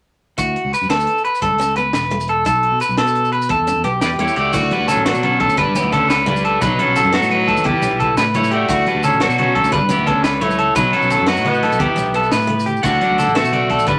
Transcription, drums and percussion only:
0.38 kick, closed hi-hat, maracas
0.56 closed hi-hat
0.73 closed hi-hat, maracas
0.83 maracas
0.90 snare, closed hi-hat
1.00 maracas
1.07 closed hi-hat, maracas
1.18 maracas
1.25 closed hi-hat
1.35 maracas
1.42 kick, closed hi-hat, maracas
1.58 closed hi-hat, maracas
1.76 closed hi-hat, maracas
1.93 snare, closed hi-hat, maracas
2.10 closed hi-hat, maracas
2.20 maracas
2.28 closed hi-hat
2.45 kick, closed hi-hat, maracas
2.63 closed hi-hat
2.80 closed hi-hat, maracas
2.90 maracas
2.97 snare, closed hi-hat
3.07 maracas
3.15 closed hi-hat, maracas
3.25 maracas
3.32 closed hi-hat
3.42 maracas
3.49 kick, closed hi-hat, maracas
3.67 closed hi-hat, maracas
3.85 closed hi-hat, maracas
4.01 snare, closed hi-hat, maracas
4.19 closed hi-hat, maracas
4.28 maracas
4.36 closed hi-hat
4.53 kick, crash, muted conga, low conga, maracas
4.71 closed hi-hat, high conga, maracas
4.80 low conga
4.88 closed hi-hat, low conga, maracas
4.97 muted conga
5.06 snare, closed hi-hat
5.14 low conga, maracas
5.23 closed hi-hat, high conga, low conga
5.40 kick, closed hi-hat, muted conga
5.49 maracas
5.58 kick, closed hi-hat, low conga, maracas
5.75 closed hi-hat, high conga, maracas
5.84 muted conga
5.93 kick, closed hi-hat, low conga, maracas
6.10 snare, closed hi-hat, maracas
6.27 closed hi-hat, muted conga, high conga, low conga
6.36 maracas
6.44 closed hi-hat, low conga
6.61 kick, closed hi-hat, muted conga, low conga, maracas
6.79 closed hi-hat, high conga, maracas
6.88 low conga
6.96 closed hi-hat, low conga, maracas
7.05 muted conga
7.13 snare, closed hi-hat
7.22 low conga, maracas
7.30 closed hi-hat, high conga
7.48 kick, closed hi-hat, muted conga
7.57 maracas
7.65 kick, closed hi-hat, low conga
7.82 closed hi-hat, high conga, maracas
7.91 muted conga
8.00 kick, closed hi-hat, low conga, maracas
8.17 snare, closed hi-hat, maracas
8.34 closed hi-hat, muted conga, high conga, low conga
8.44 maracas
8.51 closed hi-hat, low conga
8.68 kick, closed hi-hat, muted conga, low conga, maracas
8.86 closed hi-hat, high conga, maracas
8.96 low conga
9.03 closed hi-hat, low conga, maracas
9.20 snare, closed hi-hat
9.30 low conga, maracas
9.38 closed hi-hat, high conga, low conga
9.55 kick, closed hi-hat, muted conga
9.64 maracas
9.72 kick, closed hi-hat, low conga
9.89 closed hi-hat, high conga, maracas
9.99 muted conga
10.07 kick, closed hi-hat, low conga, maracas
10.24 snare, closed hi-hat, maracas
10.41 closed hi-hat, muted conga, high conga, low conga
10.50 maracas
10.59 closed hi-hat, low conga
10.75 kick, closed hi-hat, muted conga, low conga, maracas
10.85 low conga
10.93 closed hi-hat, high conga
11.02 maracas
11.10 closed hi-hat, low conga, maracas
11.19 muted conga, low conga
11.27 snare, closed hi-hat, maracas
11.36 maracas
11.45 closed hi-hat, high conga, low conga
11.54 maracas
11.63 snare, closed hi-hat, muted conga, maracas
11.72 maracas
11.79 kick, closed hi-hat, low conga
11.97 closed hi-hat, high conga, low conga, maracas
12.06 muted conga
12.14 closed hi-hat, high conga
12.23 maracas
12.31 snare, closed hi-hat, high conga, maracas
12.42 maracas
12.49 closed hi-hat, low conga
12.59 maracas
12.66 closed hi-hat, low conga, maracas
12.76 maracas
12.84 kick, closed hi-hat, muted conga, low conga, maracas
13.01 closed hi-hat, high conga, maracas
13.11 low conga
13.18 closed hi-hat, low conga, maracas
13.27 muted conga
13.36 snare, closed hi-hat
13.44 low conga, maracas
13.52 closed hi-hat, high conga, low conga
13.70 kick, snare, closed hi-hat, muted conga
13.79 maracas
13.88 kick, closed hi-hat, low conga, maracas

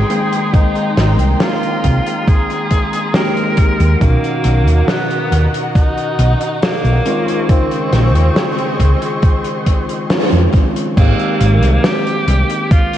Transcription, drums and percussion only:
0.10 closed hi-hat
0.33 closed hi-hat
0.54 kick, closed hi-hat
0.75 closed hi-hat
0.97 snare, closed hi-hat
1.19 closed hi-hat
1.40 snare, closed hi-hat
1.63 closed hi-hat
1.84 kick, closed hi-hat
2.06 closed hi-hat
2.28 kick, closed hi-hat
2.50 closed hi-hat
2.70 kick, closed hi-hat
2.93 closed hi-hat
3.14 snare, closed hi-hat
3.37 closed hi-hat
3.57 kick, closed hi-hat
3.80 closed hi-hat
4.01 kick, closed hi-hat
4.24 closed hi-hat
4.44 closed hi-hat
4.68 closed hi-hat
4.88 snare, closed hi-hat
5.10 closed hi-hat
5.32 closed hi-hat
5.54 closed hi-hat
5.75 kick, closed hi-hat
5.97 closed hi-hat
6.19 closed hi-hat
6.41 closed hi-hat
6.62 snare, closed hi-hat
6.85 closed hi-hat
7.05 closed hi-hat
7.28 closed hi-hat
7.49 kick, closed hi-hat
7.71 closed hi-hat
7.92 snare, closed hi-hat
8.15 closed hi-hat
8.36 snare, closed hi-hat
8.59 closed hi-hat
8.80 kick, closed hi-hat
9.02 closed hi-hat
9.23 kick, closed hi-hat
9.45 closed hi-hat
9.67 kick, closed hi-hat
9.89 closed hi-hat
10.10 snare, closed hi-hat
10.32 closed hi-hat
10.53 kick, closed hi-hat
10.76 closed hi-hat
10.97 kick, closed hi-hat, crash
11.19 closed hi-hat
11.41 closed hi-hat
11.63 closed hi-hat
11.84 snare, closed hi-hat
12.07 closed hi-hat
12.28 closed hi-hat
12.50 closed hi-hat
12.71 kick, closed hi-hat
12.93 closed hi-hat

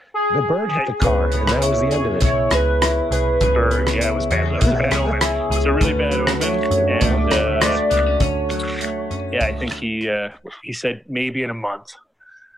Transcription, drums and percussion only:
1.01 kick, closed hi-hat
1.32 closed hi-hat
1.47 cross-stick
1.62 closed hi-hat
1.91 closed hi-hat
2.20 kick, closed hi-hat
2.51 cross-stick, closed hi-hat
2.82 cross-stick, closed hi-hat
3.12 closed hi-hat
3.41 kick, closed hi-hat
3.71 closed hi-hat
3.87 cross-stick
4.01 closed hi-hat
4.31 closed hi-hat
4.61 kick, closed hi-hat
4.91 cross-stick, closed hi-hat
5.21 cross-stick, closed hi-hat
5.52 closed hi-hat
5.81 kick, closed hi-hat
6.11 closed hi-hat
6.27 cross-stick
6.41 closed hi-hat
6.71 closed hi-hat
7.01 kick, closed hi-hat
7.31 cross-stick, closed hi-hat
7.61 cross-stick, closed hi-hat
7.91 closed hi-hat
8.20 kick, closed hi-hat
8.51 closed hi-hat
8.81 closed hi-hat
9.11 closed hi-hat
9.41 kick, closed hi-hat
9.70 cross-stick, closed hi-hat
10.01 cross-stick, closed hi-hat
10.31 closed hi-hat

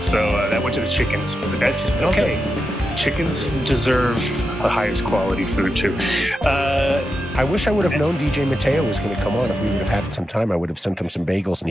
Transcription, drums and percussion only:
0.06 kick, open hi-hat
0.29 kick, open hi-hat
0.52 snare, open hi-hat
0.75 open hi-hat
0.98 kick, open hi-hat
1.20 open hi-hat
1.42 snare, open hi-hat
1.65 snare, open hi-hat
1.88 kick, open hi-hat
2.10 kick, open hi-hat
2.23 snare
2.33 high tom
2.46 snare
2.57 snare
2.69 snare
2.79 kick, crash
3.03 open hi-hat
3.14 kick
3.25 snare, open hi-hat
3.48 kick, open hi-hat
3.71 kick, open hi-hat
3.93 kick, open hi-hat
4.16 snare, open hi-hat
4.39 kick, open hi-hat
4.62 open hi-hat
4.85 open hi-hat
4.96 kick
5.07 snare, open hi-hat
5.30 kick, open hi-hat
5.53 kick, open hi-hat
5.75 kick, open hi-hat
5.99 snare, open hi-hat
6.22 open hi-hat
6.44 kick, open hi-hat
6.67 open hi-hat
6.78 kick
6.89 snare, open hi-hat
7.12 kick, open hi-hat
7.35 kick, open hi-hat
7.58 kick, open hi-hat
7.81 snare, open hi-hat
8.05 open hi-hat
8.27 kick, open hi-hat
8.50 open hi-hat
8.61 kick
8.72 snare, open hi-hat
8.96 kick, open hi-hat
9.19 kick, snare
9.42 snare
9.53 snare
9.66 snare
9.87 kick, crash

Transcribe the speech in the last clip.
So uh, that went to the chickens. But that's Oh, okay. Chickens Good. deserve the highest quality food too. Uh, I wish I would have known DJ Mateo was going to come on. If we would have had some time, I would have sent him some bagels and